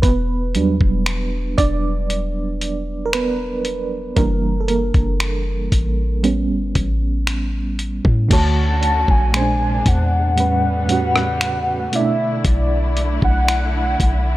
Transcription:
0.02 808-style bass E1, fm electric piano B3 B4, kick, closed hi-hat
0.55 808-style bass E2, fm electric piano F#3 G3 D4, closed hi-hat
0.81 808-style bass E1, kick
1.06 finger snap, closed hi-hat
1.58 808-style bass E1, fm electric piano D4 D5, kick, closed hi-hat
2.10 closed hi-hat
2.61 closed hi-hat
3.06 fm electric piano A#4
3.13 fm electric piano B3 B4, finger snap, closed hi-hat
3.65 closed hi-hat
4.16 808-style bass F#1, fm electric piano E3 G3 A#3 D4 A#4, kick, closed hi-hat
4.61 fm electric piano A4
4.68 fm electric piano A#3 A#4, closed hi-hat
4.94 808-style bass F#1, kick, closed hi-hat
5.20 finger snap, closed hi-hat
5.72 808-style bass A1, kick, closed hi-hat
6.23 fm electric piano G3 B3 C#4, closed hi-hat
6.50 808-style bass G1
6.75 808-style bass A1, kick, closed hi-hat
7.27 finger snap, closed hi-hat
7.79 closed hi-hat
8.05 808-style bass A2, kick
8.29 808-style bass D2, fm electric piano D3 A3 F#4, string section D3 A3 C#4 F#4, soft synth lead A5, kick, closed hi-hat, crash
8.33 fm electric piano C#5
8.83 closed hi-hat
9.08 808-style bass A#1, soft synth lead G#5, kick
9.32 fm electric piano A#2 G#3 C#4, string section C3 G#3 A#3 D4, finger snap, closed hi-hat
9.37 fm electric piano C5
9.42 fm electric piano D4
9.86 808-style bass E2, soft synth lead F#5, kick, closed hi-hat
10.36 fm electric piano A2 G3 C#4, string section C#3 G3 A3 B3, closed hi-hat
10.40 fm electric piano B4
10.87 fm electric piano A2 G3 C#4, closed hi-hat
10.92 fm electric piano F#4
11.16 cross-stick
11.41 finger snap, closed hi-hat
11.91 fm electric piano B2 A3 C#4 E4, string section D3 D4 E4, closed hi-hat
11.95 fm electric piano D5, soft synth lead E5
11.99 fm electric piano D4
12.45 808-style bass B1, soft synth lead D5, kick, closed hi-hat
12.97 closed hi-hat
13.22 808-style bass B1, soft synth lead F#5, kick
13.48 finger snap, closed hi-hat
14.00 808-style bass B1, kick, closed hi-hat

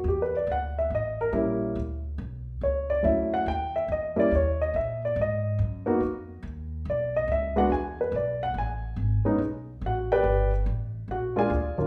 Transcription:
0.04 upright bass E2
0.08 grand piano G4
0.22 grand piano B4
0.37 grand piano D5
0.47 upright bass D2
0.52 grand piano F#5
0.79 grand piano E5
0.90 upright bass A1
0.95 grand piano D#5
1.21 grand piano A#4
1.32 upright bass A#1, grand piano G3 A#3 C#4 E4
1.75 upright bass D2
2.18 upright bass B1
2.61 upright bass C#2, grand piano C#5
2.90 grand piano D5
3.03 upright bass D2, grand piano F#3 A3 C#4 E4 E5
3.34 grand piano F#5
3.46 upright bass D#2, grand piano G5
3.76 grand piano E5
3.88 upright bass E2, grand piano D#5
4.16 grand piano G3 A#3 C#4 E4 D5
4.31 upright bass D#2, grand piano C#5
4.62 grand piano D#5
4.74 upright bass A#2, grand piano E5
5.05 grand piano D5
5.16 upright bass G#2
5.21 grand piano D#5
5.59 upright bass F#2
5.86 grand piano A#3 B3 D#4 F#4
6.00 upright bass F2
6.43 upright bass D#2
6.85 upright bass B1
6.90 grand piano D5
7.16 grand piano D#5
7.28 upright bass C#2
7.32 grand piano E5
7.56 grand piano G#3 B3 D4 F#4 F#5
7.70 upright bass E2, grand piano G#5
8.01 grand piano B4
8.12 upright bass B1
8.16 grand piano D5
8.43 grand piano F#5
8.54 upright bass A1
8.58 grand piano G#5
8.96 upright bass G#1
9.24 grand piano G#3 B3 C#4 D#4, muted upright bass stroke
9.38 upright bass B1
9.81 upright bass A1
9.86 grand piano F#4 F#5
10.12 grand piano G4 B4 D5 G5
10.23 upright bass G1
10.66 upright bass A1
11.08 upright bass A#1, grand piano F#4 F#5
11.36 grand piano G#3 A#3 D4 F4 G#4 D5 F5 G#5
11.50 upright bass D2
11.77 grand piano D#2 F#3 A#3 C#4 F4, muted upright bass stroke

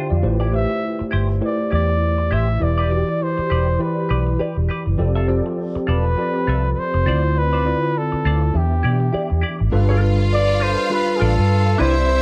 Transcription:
Already playing: tine electric piano D3 D4 E4 F4 G4 C5 D5 E5 F5 G5 A5
0.10 fingered electric bass F2, tine electric piano F4 D5, muted clean electric guitar stroke
0.22 fingered electric bass A1, tine electric piano A3 E4 G4 B4 C5, muted clean electric guitar stroke
0.40 clean electric guitar E4 G4 D5
0.52 tine electric piano A3 E4 G4 B4 C5, flugelhorn E5, muted clean electric guitar stroke
0.70 muted clean electric guitar stroke
0.99 muted clean electric guitar stroke, muted fingered electric bass stroke
1.11 fingered electric bass G1, clean electric guitar E4 G4 C5
1.29 muted clean electric guitar stroke
1.41 tine electric piano A3 E4 G4 B4 C5, flugelhorn D5, muted clean electric guitar stroke
1.71 fingered electric bass E2, clean electric guitar E4 G4 D5, flugelhorn D5
1.88 muted clean electric guitar stroke
2.18 muted clean electric guitar stroke
2.31 fingered electric bass A1, clean electric guitar E4 G4 C5, flugelhorn E5
2.48 muted clean electric guitar stroke
2.60 fingered electric bass E1, tine electric piano E3 E4 G4 B4 D5, flugelhorn D5, muted clean electric guitar stroke
2.78 clean electric guitar G4 B4 D5
2.89 tine electric piano E3 E4 F#4 D5, muted clean electric guitar stroke
2.97 tine electric piano G4
3.07 muted clean electric guitar stroke
3.23 flugelhorn C5
3.38 muted clean electric guitar stroke, muted fingered electric bass stroke
3.50 fingered electric bass E1, clean electric guitar G4 B4 D5
3.68 muted clean electric guitar stroke
3.79 tine electric piano E3 E4 G4 B4 D5, flugelhorn B4, muted clean electric guitar stroke
4.09 fingered electric bass B1, clean electric guitar G4 B4 D5
4.27 muted clean electric guitar stroke
4.39 clean electric guitar G4 B4 D5
4.57 fingered electric bass E1, muted clean electric guitar stroke
4.69 clean electric guitar G4 B4 D5
4.86 fingered electric bass F#1, muted clean electric guitar stroke
4.98 fingered electric bass F1, tine electric piano F3 C4 G4 A4 D5, muted clean electric guitar stroke
5.15 clean electric guitar F4 A4 E5
5.27 tine electric piano F3 C4 G4 A4 D5, muted clean electric guitar stroke
5.46 muted clean electric guitar stroke
5.75 muted clean electric guitar stroke, muted fingered electric bass stroke
5.87 fingered electric bass E1, clean electric guitar F4 A4 D5, flugelhorn B4
6.05 muted clean electric guitar stroke
6.17 tine electric piano F3 C4 G4 A4 D5, muted clean electric guitar stroke
6.47 fingered electric bass C2, clean electric guitar F4 A4 E5
6.65 muted clean electric guitar stroke
6.73 flugelhorn B4
6.79 flugelhorn C5
6.94 fingered electric bass F1, muted clean electric guitar stroke
7.06 fingered electric bass D2, tine electric piano D3 C4 E4 F4 D5, clean electric guitar F4 C5 D5
7.24 muted clean electric guitar stroke
7.36 flugelhorn B4, muted clean electric guitar stroke
7.53 clean electric guitar F4 C5 D5
7.64 tine electric piano D3 C4 E4 F4 D5, muted clean electric guitar stroke
7.83 muted clean electric guitar stroke
7.98 flugelhorn A4
8.12 muted clean electric guitar stroke, muted fingered electric bass stroke
8.25 fingered electric bass D2, clean electric guitar F4 C5 D5
8.42 muted clean electric guitar stroke
8.54 fingered electric bass E2, tine electric piano E3 B3 D4 G4 E5, flugelhorn G4, muted clean electric guitar stroke
8.83 fingered electric bass B2, clean electric guitar E4 G4 D5
9.00 muted clean electric guitar stroke
9.13 clean electric guitar E4 G4 D5, muted fingered electric bass stroke
9.30 fingered electric bass E2, muted clean electric guitar stroke
9.41 clean electric guitar E4 G4 D5
9.59 fingered electric bass G#1, muted clean electric guitar stroke
9.72 fingered electric bass G1, tine electric piano G3 D4 F4 A4 B4, french horn section G3 D4 F4 A4 B4, string section F4 F5, muted clean electric guitar stroke
9.89 clean electric guitar F4 A4 D5
10.02 muted clean electric guitar stroke
10.19 muted clean electric guitar stroke
10.34 flugelhorn D5
10.48 muted clean electric guitar stroke
10.60 clean electric guitar F4 A4 B4, flugelhorn C5
10.78 muted clean electric guitar stroke
10.90 tine electric piano G3 D4 F4 A4 B4, flugelhorn B4, muted clean electric guitar stroke
11.16 clean electric guitar F4, flugelhorn G#4
11.21 fingered electric bass A1, clean electric guitar A4 D5, flugelhorn A4
11.37 fingered electric bass G2, muted clean electric guitar stroke
11.67 muted clean electric guitar stroke
11.78 fingered electric bass C2, tine electric piano C3 C4 E4 C5 D5, french horn section C3 G3 C4 E4, clean electric guitar D4 E4 B4, string section E4 E5, flugelhorn C5
11.95 muted clean electric guitar stroke
12.08 muted clean electric guitar stroke

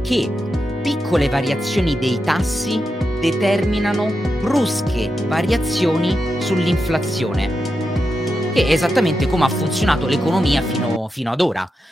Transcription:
Already playing: cello section G#2, felt piano F#3, cello B3, riser
0.07 closed hi-hat
0.23 felt piano G#3, closed hi-hat
0.38 closed hi-hat
0.54 felt piano B3, cello D#4, kick, closed hi-hat
0.69 closed hi-hat
0.85 felt piano D#4, closed hi-hat
1.00 closed hi-hat
1.15 felt piano B3, cello F#4, kick, closed hi-hat
1.31 closed hi-hat
1.46 felt piano G#3, cello F4, closed hi-hat
1.62 closed hi-hat
1.77 felt piano F#3, kick, closed hi-hat
1.93 closed hi-hat
2.08 felt piano G#3, closed hi-hat
2.24 closed hi-hat
2.32 cello F4
2.39 felt piano B3, cello D#4, kick, closed hi-hat
2.55 closed hi-hat
2.70 felt piano D#4, closed hi-hat
2.86 closed hi-hat
3.01 felt piano B3, cello F#4, kick, closed hi-hat
3.17 closed hi-hat
3.32 felt piano G#3, closed hi-hat
3.48 closed hi-hat
3.62 felt piano F#3, cello G#4, kick, closed hi-hat
3.79 closed hi-hat
3.94 felt piano G#3, cello F#4, closed hi-hat
4.09 closed hi-hat
4.25 felt piano B3, kick, closed hi-hat
4.40 closed hi-hat
4.55 felt piano D#4, closed hi-hat
4.71 closed hi-hat
4.87 felt piano F#3, cello B3, kick, closed hi-hat
5.02 closed hi-hat
5.17 felt piano G#3, closed hi-hat
5.33 closed hi-hat
5.48 felt piano B3, cello D#4, kick, closed hi-hat
5.64 closed hi-hat
5.79 felt piano D#4, closed hi-hat
5.95 closed hi-hat
6.10 felt piano B3, cello F#4, kick, closed hi-hat
6.26 closed hi-hat
6.41 felt piano G#3, cello F4, closed hi-hat
6.57 closed hi-hat
6.72 felt piano F#3, kick, closed hi-hat
6.88 closed hi-hat
7.03 felt piano G#3, closed hi-hat
7.19 closed hi-hat
7.34 felt piano B3, cello D#4, kick, closed hi-hat
7.50 closed hi-hat
7.65 felt piano D#4, closed hi-hat
7.81 closed hi-hat
7.96 felt piano B3, cello F#4, kick, closed hi-hat
8.12 closed hi-hat
8.27 felt piano G#3, closed hi-hat
8.43 closed hi-hat
8.58 felt piano F#3, cello G#4, kick, closed hi-hat
8.74 closed hi-hat
8.89 felt piano F#3, cello F#4, closed hi-hat
9.05 closed hi-hat
9.20 felt piano G#3, kick, closed hi-hat
9.35 closed hi-hat
9.51 felt piano D#4, closed hi-hat
9.67 closed hi-hat
9.82 cello section G#2, felt piano F#3, cello B3, kick, closed hi-hat
9.97 closed hi-hat
10.13 felt piano A#3, closed hi-hat
10.28 closed hi-hat
10.43 felt piano B3, cello D#4, kick, closed hi-hat
10.59 closed hi-hat
10.75 felt piano D#4, closed hi-hat
10.90 closed hi-hat

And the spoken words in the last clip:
Che piccole variazioni dei tassi determinano brusche variazioni sull'inflazione che è esattamente come ha funzionato l'economia fino, fino ad ora.